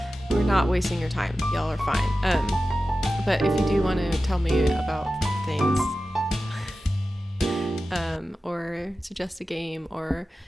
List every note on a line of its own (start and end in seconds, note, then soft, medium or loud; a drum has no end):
0.00 0.29 C2 medium
0.00 0.27 F5 medium
0.13 ride soft
0.30 0.83 B1 medium
0.30 0.63 F3 medium
0.30 0.64 B3 soft
0.30 0.64 D4 medium
0.30 0.64 G#4 medium
0.30 kick soft
0.30 ride medium
0.84 1.37 A#1 medium
0.84 kick soft
0.84 snare medium
0.84 hi-hat pedal medium
0.84 ride medium
1.39 1.92 G#1 medium
1.39 1.77 D6 medium
1.39 kick soft
1.39 ride medium
1.79 1.95 C#6 medium
1.93 2.47 G1 medium
1.93 2.32 B5 medium
1.93 kick soft
1.93 snare medium
1.93 hi-hat pedal medium
1.93 ride medium
2.31 2.49 A#5 medium
2.31 ride soft
2.49 3.02 F1 medium
2.49 2.68 A5 medium
2.49 kick soft
2.49 ride medium
2.70 2.86 A#5 medium
2.89 3.05 A5 medium
3.03 3.56 A1 medium
3.03 3.40 G5 medium
3.03 kick soft
3.03 snare medium
3.03 hi-hat pedal medium
3.03 ride medium
3.40 4.09 D#3 medium
3.40 4.09 A3 medium
3.40 4.10 D4 medium
3.40 4.10 G4 medium
3.40 3.92 D5 medium
3.57 4.11 G1 medium
3.57 kick soft
3.57 ride medium
4.12 4.66 C2 medium
4.12 kick soft
4.12 snare medium
4.12 hi-hat pedal soft
4.12 ride medium
4.49 4.65 D3 medium
4.49 4.66 A3 medium
4.49 4.66 C4 medium
4.49 4.66 F#4 medium
4.49 ride medium
4.67 5.20 D2 medium
4.67 5.04 F#5 medium
4.67 kick soft
4.67 ride medium
5.06 5.22 A5 medium
5.21 5.75 G2 medium
5.21 kick soft
5.21 snare medium
5.21 hi-hat pedal medium
5.21 ride medium
5.25 5.60 B5 medium
5.59 5.75 D3 medium
5.59 5.75 A3 medium
5.59 5.75 C4 medium
5.59 5.75 F#4 medium
5.59 5.77 D6 loud
5.59 ride soft
5.76 6.29 F#2 medium
5.76 6.14 C6 medium
5.76 kick soft
5.76 ride medium
6.15 6.25 A5 loud
6.31 6.66 A2 medium
6.31 kick soft
6.31 snare medium
6.31 hi-hat pedal medium
6.31 ride medium
6.68 muted upright bass stroke soft
6.68 ride soft
6.86 7.39 G2 medium
6.86 kick soft
6.86 ride medium
7.40 7.94 F2 medium
7.40 7.74 F3 medium
7.40 7.74 A#3 medium
7.40 7.75 D4 medium
7.40 7.75 G4 medium
7.40 kick soft
7.40 snare medium
7.40 hi-hat pedal medium
7.40 ride medium
7.78 ride soft
7.95 8.16 D#2 medium
7.95 kick soft
7.95 ride medium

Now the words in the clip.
We're not wasting your time. Y'all are fine. Um, but if you do want to tell me about things, um, or suggest a game, or